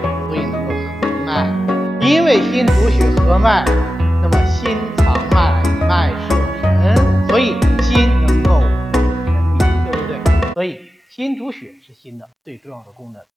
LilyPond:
<<
  \new Staff \with { instrumentName = "Steel pan" } { \time 4/4 \key b \major \tempo 4 = 91 cis''16 r8 dis''8 r16 cis''8 dis''16 r16 cis''16 r16 cis''8. r16 | b'16 r8 cis''8 r16 b'8 r8 fis''16 r8. e''16 r16 | cis''16 r8 dis''8 r16 cis''8 dis''16 r16 cis''16 r16 cis''8. r16 | b'16 r8 cis''8 r16 b'8 r8 fis''16 r8. e''16 r16 | }
  \new Staff \with { instrumentName = "Synth pluck" } { \time 4/4 \key b \major << { r8 <gis cis' e'>8 r8 <gis cis' dis'>8 r8 <ais cis' fis'>8 r8 <ais cis' dis'>8 | r8 <b dis' fis'>8 r8 <b dis' gis'>8 r8 <gis e' fis'>8 r8 <gis e' gis'>8 | r8 <gis cis' e'>8 r8 <gis cis' e'>8 r8 <ais cis' fis'>8 r8 <ais cis' dis'>8 | r8 <b dis' fis'>8 r8 <b dis' gis'>8 r8 <gis e' fis'>8 r8 <gis e' gis'>8 | } \\ { e,4 e,4 fis,4 cis4 | r1 | r1 | r1 | } >> }
  \new Staff \with { instrumentName = "Clean electric guitar" } { \time 4/4 \key b \major e8 cis'8 gis'8 cis'8 fis8 cis'8 fis'8 ais8 | <b, fis'>8 b8 fis8 b8 e8 b8 gis8 b8 | <e e'>8 cis'8 gis8 cis'8 fis8 cis'8 ais8 cis'8 | <b, fis'>8 b8 fis8 b8 e8 b8 gis8 b8 | }
  \new Staff \with { instrumentName = "Analog synth pad" } { \clef bass \time 4/4 \key b \major << { <e, e gis gis'>2 <fis, fis ais cis''>2 | r1 | r1 | r1 | } \\ { cis'1 | r1 | r1 | r1 | } >> }
  \new Staff \with { instrumentName = "Sub bass" } { \clef bass \time 4/4 \key b \major r1 | b,,8. b,,8 r16 b,,16 r16 e,4 r8 dis,16 r16 | e,8. e,8 r16 cis,16 r16 fis,4 r8 ais,,8 | b,,8. b,,8 r16 b,,16 r16 e,4 r8 dis,16 r16 | }
  \new DrumStaff \with { instrumentName = "Drums" } \drummode { \time 4/4 r4 r8 ss8 r4 r4 | <cymc bd>8 hh16 bd16 r8 <hh ss>8 r8 <hh bd>8 ss8 <hh bd>16 ss16 | bd8 hh8 r8 hh8 r8 <hh bd>8 ss8 <hh bd>16 ss16 | bd8 hh16 bd16 r8 <hh ss>8 r8 <hh bd>8 ss8 <hh bd>16 ss16 | }
>>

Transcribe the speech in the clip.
所以能够合脉，因为心主血合脉。那么心藏脉，脉摄神，所以心能够主神明，对不对？所以心主血是心的最重要的功能。